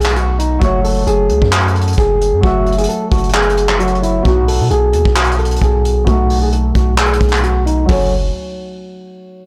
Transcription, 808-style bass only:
Already playing: B1
0.62 F#1
1.07 F#1
1.30 C#2
1.42 F#2
1.98 F#1
2.33 F#2
2.43 F#1
3.12 F#1
4.25 B1
4.60 B2
4.71 B1
4.93 D#2
5.05 B1
5.62 B1
6.07 B1
6.75 B1
7.21 B1
7.89 F#1

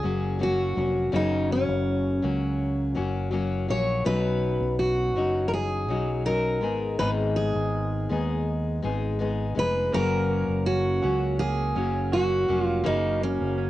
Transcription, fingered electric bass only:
0.04 F#1
0.77 F1
1.13 F#1
1.68 F#1
2.24 C#2
2.98 F#1
3.70 A#1
4.06 B1
4.60 B1
5.16 F#1
5.89 B1
6.63 G#1
7.01 G#1
7.55 G#1
8.10 D#2
8.85 G#1
9.57 F1
9.94 F#1
10.48 F#1
11.04 C#2
11.76 F#1
12.49 F1
12.87 F#1
13.41 F#1

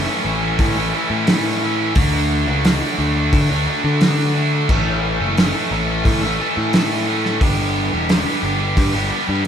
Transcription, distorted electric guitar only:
Already playing: A2 E3
0.06 A3 C#4 E4
0.23 E3 A3 C#4 E4
0.41 A3 C#4 E4
0.76 A3 C#4 E4
0.93 E3 A3 C#4 E4
1.10 A3 C#4 E4
1.26 A2 E3 A3 C#4 E4
1.61 E3 A3 C#4 E4
1.78 A3 C#4 E4
1.95 D3 A3 D4 F#4
2.47 A3 D4 F#4
2.64 D3 A3 D4 F#4
2.81 A3 D4 F#4
2.97 D3 A3 D4 F#4
3.15 A3 D4 F#4
3.49 A3 D4 F#4
3.67 D3 A3 D4 F#4
3.83 A3 D4 F#4
4.00 D3 A3 D4 F#4
4.35 D3 A3 D4 F#4
4.52 A3 D4 F#4
4.69 A2 E3 A3 C#4 A4
5.19 A3 C#4 A4
5.36 A2 E3 A3 C#4 A4
5.54 A3 C#4 A4
5.71 E3 A3 C#4 A4
5.88 A3 C#4 A4
6.22 A3 C#4 A4
6.38 E3 A3 C#4 A4
6.55 A3 C#4 A4
6.72 A2 E3 A3 C#4 A4
7.06 E3 A3 C#4 A4
7.24 A3 C#4 A4
7.41 G2 D3 G3 B3 D4 G4
7.92 G3 B3 D4 G4
8.09 G2 D3 G3 B3 D4 G4
8.26 G3 B3 D4 G4
8.43 G3 B3 D4 G4
8.59 G3 B3 D4 G4
8.93 G3 B3 D4 G4
9.10 G3 B3 D4 G4
9.27 G3 B3 D4 G4
9.44 G2

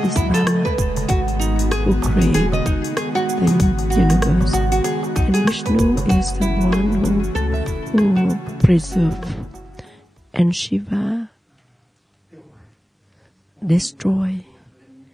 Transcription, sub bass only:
0.16 C#2
0.79 E1
1.10 G#1
2.03 G#1
2.34 D#1
2.66 F#1
3.60 G#1
4.54 G#1
5.16 B1
5.79 F#1
6.10 F#1
7.03 F#1
7.35 C#2
7.66 E1
8.60 F#1
9.54 F#1
10.16 A1
10.79 E1

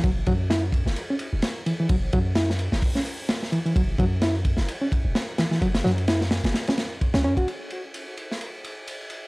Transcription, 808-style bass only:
0.04 F#1
0.27 F#2
0.86 F#1
1.33 E1
1.89 F#1
2.13 F#2
2.72 F#1
3.76 F#1
3.98 F#2
4.58 F#1
5.05 E1
5.61 F#1
5.84 F#2
6.44 F#1
7.14 C#2
7.24 F#2

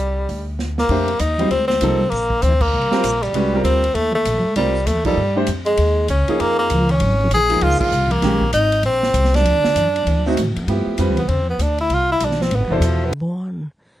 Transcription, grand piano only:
0.90 A3 D4 G4 C5
1.39 G3 C4 F4 C5
1.82 F3 A#3 D#4 A4
2.92 G3 C4 F4 A#4
3.34 G#3 C#4 F#4 B4
3.53 G3 C4 F4 A#4
4.56 G3 C4 F4 A#4
5.05 F3 A#3 D#4 A4
5.35 A3 D4 G4 C5
6.28 F3 A#3 D#4 G#4
7.50 F3 A#3 D#4 G#4
8.23 D#3 G#3 C#4 G4
10.26 A3 C4 D#4 F#4
10.68 F3 B3 E4 G4
10.99 G3 C4 F4 B4
12.70 B2 E4 A4 C5

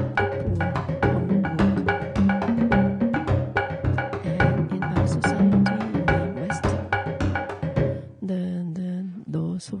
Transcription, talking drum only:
1.03 F3
1.29 G3
1.44 F3
1.59 G3
1.76 F3
2.18 G3
2.48 A#3
2.61 A#3
2.73 G3
3.01 A#3
3.16 D#4
4.43 D#3
4.58 D#3
4.71 F3
4.84 D#3
4.98 F3
5.12 D#3
5.26 F3
5.39 G3
5.53 G3
5.94 F3
6.09 D#3
7.77 D#3

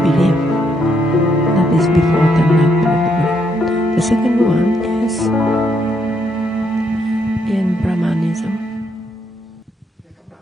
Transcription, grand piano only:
Already playing: A2 A3 E4 A4 E5
0.18 E3
0.50 A3
0.81 A2
1.14 F3
1.46 A3
1.79 F4
2.13 A4
2.49 F4
2.85 F5
3.23 A4
3.61 F4
3.99 A3
4.40 F3
4.80 A3
5.18 A2
5.25 A3
5.33 C#4
5.40 E4
5.47 A4
5.54 E5

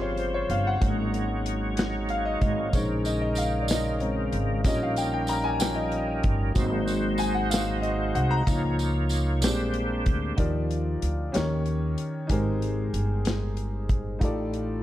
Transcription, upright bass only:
Already playing: G1
0.49 G1
0.82 G#1
2.42 G#1
2.74 A#1
4.33 G#1
4.65 A#1
6.24 G1
6.56 G#1
8.15 C2
8.47 C#2
9.43 A#1
10.06 D2
10.38 D#2
11.02 D2
11.35 D#2
12.29 G#1
12.94 G1
14.21 A1

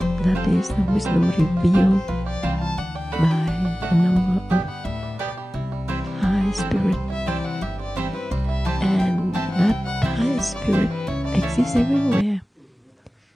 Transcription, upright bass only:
0.01 F1
0.69 C2
1.39 F1
1.74 A1
2.09 B1
2.43 C2
2.78 D2
3.47 A1
4.15 G1
4.85 D2
5.54 C2
6.23 G1
6.93 C2
7.62 G1
8.31 C2
9.00 G1
9.69 C2
10.39 G1
11.08 C#2
11.78 A2

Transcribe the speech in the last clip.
that is the wisdom revealed by a number of high spirit, and that high spirit exists everywhere.